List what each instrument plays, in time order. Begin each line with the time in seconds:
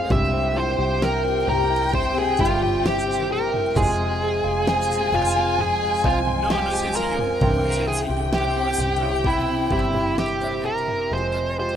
Already playing: clean electric guitar F2 G#3 C4 G#4, grand piano G#3 C4 F4 G#4, lead electric guitar F5, ambient pad C6
0.09 fingered electric bass C2, grand piano G2 G3 C4 E4 G4, clean electric guitar C3, ambient pad G4 E5, lead electric guitar E5, violin section G5, kick, floor tom
0.33 clean electric guitar C4
0.56 clean electric guitar E4, lead electric guitar C5
0.79 fingered electric bass C2, clean electric guitar G4
1.02 clean electric guitar E4, lead electric guitar A#4, snare
1.24 clean electric guitar C4
1.47 fingered electric bass C2, clean electric guitar G4, lead electric guitar A#4, floor tom
1.70 clean electric guitar E4
1.92 clean electric guitar C3, lead electric guitar C5, kick, floor tom
2.15 clean electric guitar C4, lead electric guitar G#4
2.39 fingered electric bass G1, grand piano G3 C4 G4 E5, lead electric guitar F4, kick
2.62 clean electric guitar G4, floor tom
2.84 clean electric guitar E4, lead electric guitar G4, snare
3.08 clean electric guitar C4
3.31 clean electric guitar G4, lead electric guitar A#4
3.53 clean electric guitar E4, floor tom
3.76 fingered electric bass F1, clean electric guitar F2, grand piano C3 G#3 C4 F4 G#4, ambient pad G#3 F5 C6, lead electric guitar G#4, violin section G#5, kick, floor tom
3.99 clean electric guitar G#3
4.22 clean electric guitar C4
4.44 fingered electric bass F1, clean electric guitar F4
4.67 clean electric guitar C4, lead electric guitar G#4, snare
4.90 clean electric guitar G#3
5.12 fingered electric bass F1, clean electric guitar F4, lead electric guitar F4, floor tom
5.36 clean electric guitar C4
5.59 clean electric guitar F2, lead electric guitar G#4, floor tom
5.82 clean electric guitar G#3
6.04 fingered electric bass C2, grand piano G#3 C4 F4 C5, clean electric guitar C4, lead electric guitar F4, kick
6.27 clean electric guitar F4, floor tom
6.50 clean electric guitar C4, lead electric guitar G4, snare
6.74 clean electric guitar G#3
6.96 clean electric guitar F4, lead electric guitar A#4
7.19 clean electric guitar C4, floor tom
7.41 fingered electric bass C2, grand piano G2 E3 C4 E4 G5, clean electric guitar C3, ambient pad E5 G5, violin section G5, kick, floor tom
7.65 clean electric guitar C4
7.87 clean electric guitar E4, lead electric guitar G#4
8.10 fingered electric bass C2, clean electric guitar G4
8.33 clean electric guitar E4, lead electric guitar G4, snare
8.56 clean electric guitar C4
8.78 fingered electric bass C2, clean electric guitar G4, floor tom
9.02 clean electric guitar E4
9.24 clean electric guitar C3, lead electric guitar E4, kick, floor tom
9.48 clean electric guitar C4
9.71 fingered electric bass G1, grand piano G3 C4 E4 G4, clean electric guitar E4, lead electric guitar E4, kick
9.94 clean electric guitar G4, floor tom
10.17 clean electric guitar E4, lead electric guitar G4, violin section E5, snare
10.41 clean electric guitar C4
10.65 clean electric guitar G4, lead electric guitar A#4
10.88 clean electric guitar E4, floor tom
11.11 fingered electric bass F1, clean electric guitar F2, grand piano C3 G#3 C4 F4 G#4, lead electric guitar C5
11.36 clean electric guitar G#3
11.58 grand piano G#3 C4 F4 G4, clean electric guitar F4, lead electric guitar C5